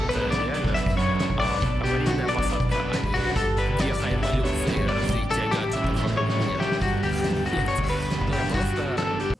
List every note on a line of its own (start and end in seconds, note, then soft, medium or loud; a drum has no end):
0.00 0.49 B1 medium
0.00 0.97 B2 medium
0.00 0.75 A4 medium
0.09 0.39 B2 medium
0.09 0.39 F#3 medium
0.09 0.39 B3 medium
0.09 0.39 D4 medium
0.09 0.31 B4 medium
0.09 closed hi-hat medium
0.31 1.19 D4 medium
0.31 0.74 D5 medium
0.31 snare loud
0.31 closed hi-hat medium
0.52 0.82 B2 medium
0.52 1.59 F#3 medium
0.52 0.82 F#3 medium
0.52 0.97 A3 medium
0.52 0.82 B3 medium
0.52 0.82 D4 medium
0.52 closed hi-hat medium
0.64 0.73 D2 medium
0.64 kick medium
0.64 snare soft
0.74 1.42 B4 medium
0.74 0.97 E5 medium
0.74 closed hi-hat medium
0.86 0.95 F#2 medium
0.86 kick medium
0.86 snare soft
0.97 1.62 F#2 medium
0.97 1.23 F#2 medium
0.97 1.26 B2 medium
0.97 1.25 F#3 medium
0.97 2.27 A3 medium
0.97 1.25 B3 medium
0.97 1.25 D4 medium
0.97 1.39 C#5 medium
0.97 closed hi-hat medium
1.19 2.05 D4 medium
1.19 snare loud
1.19 closed hi-hat medium
1.30 1.56 B1 medium
1.30 kick medium
1.40 1.69 B2 medium
1.40 1.69 F#3 medium
1.40 1.69 B3 medium
1.40 1.69 D4 medium
1.40 1.63 B4 medium
1.40 1.83 D5 medium
1.40 snare soft
1.40 open hi-hat medium
1.62 2.22 B1 medium
1.62 2.71 B2 medium
1.62 2.48 A4 medium
1.62 kick loud
1.62 closed hi-hat loud
1.84 2.13 B2 medium
1.84 2.13 F#3 medium
1.84 2.13 B3 medium
1.84 2.12 D4 loud
1.84 2.07 G4 medium
1.84 closed hi-hat medium
2.06 2.91 D4 medium
2.06 2.28 F#4 medium
2.06 snare loud
2.06 closed hi-hat medium
2.27 2.56 B2 medium
2.27 3.33 F#3 medium
2.27 2.56 F#3 medium
2.27 2.70 A3 medium
2.27 2.56 B3 medium
2.27 2.55 D4 medium
2.27 2.71 D5 medium
2.27 closed hi-hat medium
2.39 2.55 B1 loud
2.39 kick medium
2.49 3.13 B4 medium
2.49 closed hi-hat loud
2.60 2.94 B2 medium
2.60 kick medium
2.70 3.35 F#2 medium
2.70 3.00 B2 medium
2.70 2.99 F#3 medium
2.70 3.36 A3 medium
2.70 2.99 B3 medium
2.70 2.99 D4 loud
2.70 3.14 B4 medium
2.70 closed hi-hat medium
2.92 3.33 D4 medium
2.92 snare loud
2.92 closed hi-hat medium
3.03 3.29 B1 medium
3.03 kick medium
3.14 3.37 B2 medium
3.14 3.37 F#3 medium
3.14 3.36 B3 medium
3.14 3.36 D4 medium
3.14 3.36 F#4 medium
3.14 3.33 B4 medium
3.14 open hi-hat medium
3.27 snare soft
3.35 3.96 G1 medium
3.35 4.65 G2 medium
3.35 4.25 G4 medium
3.35 3.57 A4 medium
3.35 kick loud
3.35 closed hi-hat loud
3.57 3.86 D3 medium
3.57 3.86 G3 medium
3.57 3.86 B3 medium
3.57 3.85 D4 loud
3.57 3.80 B4 medium
3.57 closed hi-hat medium
3.79 5.06 E4 medium
3.79 4.23 D5 medium
3.79 snare loud
3.79 closed hi-hat loud
4.00 4.29 D3 medium
4.00 4.29 G3 medium
4.00 5.13 G3 medium
4.00 4.28 B3 medium
4.00 4.44 B3 medium
4.00 4.28 D4 medium
4.00 closed hi-hat medium
4.11 4.20 B1 medium
4.11 kick medium
4.23 5.10 G4 medium
4.23 4.44 E5 medium
4.23 closed hi-hat medium
4.33 4.42 D2 medium
4.33 kick medium
4.43 4.69 D2 medium
4.43 5.06 D3 medium
4.43 4.72 D3 medium
4.43 4.72 G3 medium
4.43 4.72 B3 loud
4.43 5.07 B3 medium
4.43 4.72 D4 loud
4.43 4.87 C#5 medium
4.43 closed hi-hat medium
4.66 4.88 F#2 medium
4.66 snare loud
4.66 closed hi-hat medium
4.77 5.02 G1 medium
4.77 kick medium
4.87 5.09 G2 medium
4.87 5.09 D3 medium
4.87 5.09 G3 medium
4.87 5.09 B3 medium
4.87 5.09 D4 medium
4.87 5.31 D5 medium
4.87 open hi-hat medium
5.00 snare soft
5.09 5.69 A1 loud
5.09 6.16 A2 medium
5.09 5.95 G4 medium
5.09 kick loud
5.09 closed hi-hat medium
5.30 5.59 E3 medium
5.30 5.59 G3 medium
5.30 5.58 C#4 medium
5.30 5.58 E4 loud
5.30 5.52 A4 medium
5.30 closed hi-hat medium
5.51 6.38 E4 medium
5.51 5.73 G4 medium
5.51 snare loud
5.51 closed hi-hat medium
5.73 6.02 E3 medium
5.73 6.83 E3 medium
5.73 6.02 G3 medium
5.73 6.02 C#4 medium
5.73 6.02 E4 medium
5.73 6.17 E5 medium
5.73 closed hi-hat medium
5.77 6.18 C#4 medium
5.84 6.01 A1 loud
5.84 kick medium
5.95 6.60 G4 medium
5.95 snare medium
6.05 6.40 A2 medium
6.05 snare medium
6.17 6.80 A2 medium
6.17 6.45 E3 medium
6.17 6.45 G3 medium
6.17 6.45 C#4 medium
6.17 6.80 C#4 medium
6.17 6.45 E4 medium
6.17 6.60 C#5 medium
6.29 snare medium
6.39 6.79 E4 medium
6.39 snare medium
6.49 6.75 A1 medium
6.59 6.80 E3 medium
6.59 6.80 G3 medium
6.59 6.81 C#4 medium
6.59 6.81 E4 medium
6.59 6.82 G4 medium
6.59 6.80 G4 medium
6.59 snare medium
6.72 snare medium
6.80 6.99 G1 medium
6.80 7.48 G2 medium
6.80 8.53 G2 medium
6.80 7.23 D3 medium
6.80 7.05 G3 medium
6.80 7.04 B3 loud
6.80 7.02 D4 medium
6.80 7.03 F#4 medium
6.80 kick loud
6.80 closed hi-hat medium
7.03 7.46 D2 medium
7.03 7.24 G3 medium
7.03 7.24 B3 medium
7.03 7.91 B3 medium
7.03 7.25 D4 medium
7.03 7.46 G4 medium
7.03 closed hi-hat medium
7.24 7.46 D3 medium
7.24 7.47 G3 medium
7.24 7.46 B3 medium
7.24 7.46 D4 medium
7.24 7.69 D4 medium
7.24 snare loud
7.24 closed hi-hat medium
7.46 7.91 G2 medium
7.46 7.66 D3 medium
7.46 7.67 G3 medium
7.46 9.20 G3 medium
7.46 7.67 B3 medium
7.46 7.67 D4 medium
7.46 7.68 F#4 medium
7.46 closed hi-hat soft
7.51 8.35 A4 soft
7.57 7.74 G1 medium
7.57 kick medium
7.57 snare soft
7.67 8.11 D3 medium
7.67 7.90 G3 medium
7.67 7.88 B3 medium
7.67 7.87 D4 medium
7.67 8.10 D4 medium
7.67 7.89 C#5 medium
7.67 closed hi-hat medium
7.78 8.21 D2 medium
7.78 kick medium
7.88 8.12 G3 medium
7.88 8.11 B3 medium
7.88 8.53 B3 medium
7.88 8.11 D4 medium
7.88 8.33 B4 medium
7.88 closed hi-hat medium
8.10 8.54 G2 medium
8.10 8.52 D3 medium
8.10 8.55 D3 medium
8.10 8.34 G3 medium
8.10 8.32 B3 medium
8.10 8.52 D4 soft
8.10 8.31 D4 medium
8.10 snare medium
8.10 closed hi-hat medium
8.21 8.47 G2 medium
8.21 kick medium
8.32 8.56 G3 medium
8.32 8.55 B3 medium
8.32 8.56 D4 medium
8.32 9.21 F#4 medium
8.32 8.54 G4 medium
8.32 open hi-hat medium
8.44 snare soft
8.54 8.71 G1 medium
8.54 9.34 G2 medium
8.54 8.99 G2 medium
8.54 8.97 D3 medium
8.54 8.78 G3 medium
8.54 8.76 B3 medium
8.54 8.75 D4 loud
8.54 8.98 F#4 medium
8.54 kick loud
8.54 closed hi-hat medium
8.76 8.99 G3 medium
8.76 8.98 B3 medium
8.76 9.34 B3 soft
8.76 8.99 D4 medium
8.76 closed hi-hat medium
8.97 9.20 D3 medium
8.97 9.21 G3 medium
8.97 9.19 B3 medium
8.97 9.19 D4 medium
8.97 9.34 D4 medium
8.97 9.20 A4 medium
8.97 snare medium
8.97 closed hi-hat medium
9.20 9.34 G2 medium
9.20 9.34 D3 medium
9.20 9.34 G3 medium
9.20 9.34 B3 medium
9.20 9.34 D4 medium
9.20 9.34 G4 medium
9.20 9.34 A4 medium
9.20 closed hi-hat medium
9.30 9.34 G1 medium
9.30 kick medium